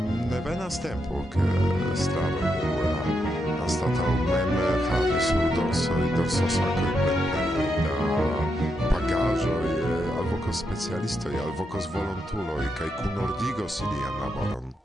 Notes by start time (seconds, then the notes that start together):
Already playing: G#3 C4 G#4 C5
0.05 F1 F2 C4 G#4 F5
0.26 F1 F2 C4 F4 G#4 F5
0.48 F1 F2 C4 G#4 C5 F5
0.70 C#2 C#3 F3 B3 G#4 F5
0.92 C#2 B3 F4 G#4 F5
1.13 C#2 B3 G#4 B4 F5
1.34 F#1 F#2 A#3 F#4 A#4
1.46 C#3
1.56 F#1 F#2 C#4
1.69 F#4
1.77 F#1 F#2 B3 A#4 B4
1.90 C#5
1.98 F#1 F#2 C#4 C#5 F#5
2.11 A#5
2.20 F#1 F#2 F#5
2.32 C#5
2.40 F#1 F#2 E4 A#4 E5
2.54 F#4
2.62 D#2 D#3 D#4 D#5
2.75 A#3
2.82 D#2 D#3 D#4
2.95 F#4
3.03 D#2 D#3 G#3 G#4 A#4
3.15 D#5
3.23 D#2 D#3 A#3 G#4 A#4 F#5
3.36 A#5
3.44 D#2 D#3 F#4 F#5
3.56 D#5
3.65 D#2 D#3 F#4 A#4
3.78 F#4
3.86 B1 B2 B3 B4
3.98 F#3
4.06 B1 B2 D4
4.27 B1 B2 C#4 C#5
4.38 F#4
4.47 B1 B2 D4 D5 F#5
4.59 D6
4.68 B1 B2 F#5
4.89 B1 B2 F#4 F#5
5.01 D4
5.10 E1 E2 E4 E5
5.21 B2
5.30 E1 E2 B3
5.41 G#4
5.51 E1 E2 A#3 A#4 E5
5.62 B4
5.71 E1 E2 B3 G#4 B4 G#5
5.82 E6
5.91 E1 E2 F#4 G#5
6.03 B4
6.13 E1 E2 G#4 E5
6.23 G#4
6.31 F#1 F#2 A#3 F#4 A#4
6.44 C#3
6.53 F#1 F#2 F#3
6.64 F#4
6.74 F#1 F#2 B3 B4 C#5
6.83 F#4
6.94 F#1 F#2 C#4 A#4 C#5 F#5
7.04 C#6
7.15 F#1 F#2 F#5
7.26 F#4
7.35 F#1 F#2 E4 C#5 E5
7.46 F#4
7.56 D#2 D#3 D#4 G#4 D#5
7.67 D#4
7.77 D#2 D#3 F#3
7.87 F#4
7.96 D#2 D#3 G#3 G#4 D#5
8.07 F#4
8.17 D#2 D#3 A#3 F#4 A#4 F#5
8.27 D#6
8.37 D#2 D#3 F#5
8.48 F#4
8.58 D#2 D#3 D#5
8.69 F#4
8.78 B1 B2 D4 F#4 D5
8.90 B3
8.99 B1 B2 F#3 E4 E5
9.10 F#4
9.20 B1 B2 D5
9.31 F#4
9.40 B1 B2 D4 D5 F#5
9.61 B1 B2 C#4 C#5 F#5
9.82 B1 B2 B3 B4 D5
9.93 F#4
10.03 E1 E2 E3 B3 G#4 B4
10.14 G#3
10.23 E1 E2 A#3 E4 A#4
10.35 E5
10.45 E1 E2 G#4
10.57 E5
10.66 A#1 A#2 G#3 F4 G#4
10.79 F3
10.88 A#1 A#2 A#3
11.00 F4
11.09 A#1 A#2 D5
11.21 A#4
11.31 D#2 D#3 F#3 A#3 F#4 A#4 A#5
11.53 F#4
11.73 D#2 D#3 A#3 D#4 D#5 D#6
11.94 D#2 D#3 A#3 F#4 A#4 F5 F6
12.14 D#2 D#3 A#3 F4 F#4 D#5 D#6
12.35 F#4 F5 F6
12.56 B1 B2 B3 F#4 D5 F#5 F#6
12.76 D4 E5 E6
12.97 B1 B2 F#3 B3 D4
13.17 B1 B2 B3 D4 F#4 B4 D5 D6
13.38 B1 B2 B3 F#4
13.59 D4
13.79 G#1 G#2 G#3 D#4 G#4 C5 D#5 C6
14.02 D#4
14.20 G#1 G#2 D#3 C4 D#4 C#5 C#6
14.40 G#1 G#2 D#4 G#4 C5 D#5 D#6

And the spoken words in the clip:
ne venas tempo ke straro de UEA anstataŭ mem havi sur dorsoj dorsosakoj plenplenaj da bagaĵoj alvokos specialistoj, alvokos volontuloj kaj kunordigos ilian laboron?